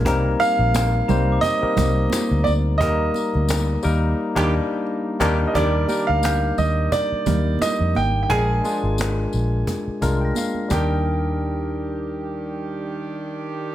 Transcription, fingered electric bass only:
X:1
M:4/4
L:1/16
Q:"Swing 16ths" 1/4=87
K:Eb
V:1 name="Fingered electric bass" clef=bass
C,,2 z B,,,3 C,,2 z2 C,,2 z D,, D,,2 | E,,2 z D,,3 E,,2 z E,,2 z3 E,,2 | E,,2 z D,,3 E,,2 z2 E,,2 z F,, A,,,2 | B,,,2 z A,,,3 B,,,2 z2 C,,2 z2 E,,2- |
E,,16 |]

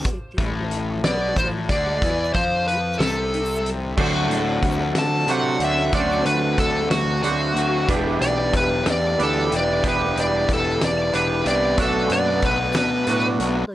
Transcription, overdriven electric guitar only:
X:1
M:6/8
L:1/8
Q:3/8=61
K:Dmix
V:1 name="Overdriven electric guitar"
z A,,2 B,, A,, D, | E, =F,2 C,3 | [A,CF]4- [A,CF] [A,CF] | [A,CF]4- [A,CF] [A,CF] |
[E,B,EG]4- [E,B,EG] [E,B,EG] | [E,B,EG]4- [E,B,EG] [E,B,EG] | [F,B,DF]4- [F,B,DF] [F,B,DF] |]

